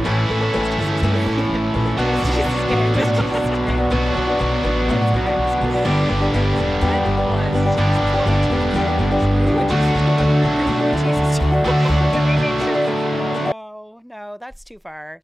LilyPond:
<<
  \new Staff \with { instrumentName = "Steel-string acoustic guitar" } { \time 4/4 \key d \major \tempo 4 = 124 <a, e a cis' a'>8 <e a cis' a'>16 <a cis' a'>16 <a, e a cis' a'>8 <e a cis' a'>8 <a, e a cis' a'>16 <a cis' a'>16 <e a cis' a'>16 <a cis' a'>8. <e a cis' a'>16 <a cis' a'>16 | <b, fis b d' fis'>8 <fis b d' fis'>16 <b d' fis'>16 <b, fis b d' fis'>8 <fis b d' fis'>8 <b, fis b d' fis'>16 <b d' fis'>16 <fis b d' fis'>16 <b d' fis'>8. <fis b d' fis'>16 <b d' fis'>16 | <b, fis b d' fis'>8 <fis b d' fis'>16 <b d' fis'>16 <b, fis b d' fis'>8 <fis b d' fis'>8 <b, fis b d' fis'>16 <b d' fis'>16 <fis b d' fis'>16 <b d' fis'>8. <fis b d' fis'>16 <b d' fis'>16 | <g, d g b d' g'>8 <g b d' g'>16 <g b d' g'>16 <g, d g b d' g'>8 <g b d' g'>8 <g, d g b d' g'>16 <g b d' g'>16 <g b d' g'>16 <g b d' g'>8. <g b d' g'>16 <g b d' g'>16 |
<g, d g b d' g'>8. <g b d' g'>16 <g, d g b d' g'>8 <g b d' g'>8 <g, d g b d' g'>16 <g b d' g'>16 <g b d' g'>16 <g b d' g'>8. <g b d' g'>16 <g b d' g'>16 | <d a d' fis'>8 <d a d' fis'>16 <a d' fis'>16 <d a d' fis'>8 <d a d' fis'>8 <d a d' fis'>16 <a d' fis'>16 <d a d' fis'>16 <a d' fis'>8. <d a d' fis'>16 <a d' fis'>16 | <d a d' fis'>8 <d a d' fis'>16 <a d' fis'>16 <d a d' fis'>8 <d a d' fis'>8 <d a d' fis'>16 <a d' fis'>16 <d a d' fis'>4 <d a d' fis'>16 <a d' fis'>16 | }
  \new Staff \with { instrumentName = "Overdriven electric guitar" } { \time 4/4 \key d \major <a, e a cis' e'>1 | <b, fis b d' fis'>1 | <b, fis b d' fis'>1 | <g, d g b d' g'>1 |
<g, d g b d' g'>1 | <d fis a d' fis'>1 | <d fis a d' fis'>1 | }
  \new Staff \with { instrumentName = "Upright bass" } { \clef bass \time 4/4 \key d \major a,,8 a,,8 a,,8 g,,8 g,8 a,,8 a,,8 bes,,8 | b,,8 b,,8 b,,8 a,,8 a,8 b,,8 b,,8 b,,8 | b,,8 b,,8 b,,8 a,,8 a,8 b,,8 b,,8 b,,8 | g,,8 g,,8 g,,8 e,,8 e,8 g,,8 g,,8 g,,8 |
g,,8 g,,8 g,,8 e,,8 e,8 g,,8 g,,8 cis,8 | d,8 d,8 d,8 b,,8 b,8 d,8 d,8 d,8 | d,8 d,8 d,8 b,,8 r2 | }
>>